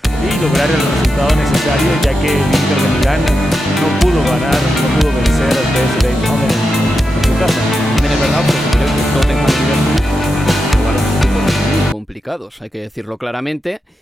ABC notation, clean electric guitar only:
X:1
M:4/4
L:1/8
Q:1/4=121
K:Ddor
V:1 name="Clean electric guitar"
D, F, D, A, D A, D F, | G,, G, D, B, D B, D G, | _E, G, E, _B, _E B, E G, | A,, A, E, C E C E A, |
[D,F,A,D] [F,A,D] [D,F,A,D] [F,A,D]2 [F,A,D] [D,F,A,D]2 | [G,,D,G,B,D] [G,B,D] [D,G,B,D] [G,B,D]2 [G,B,D] [G,,D,G,B,D]2 |]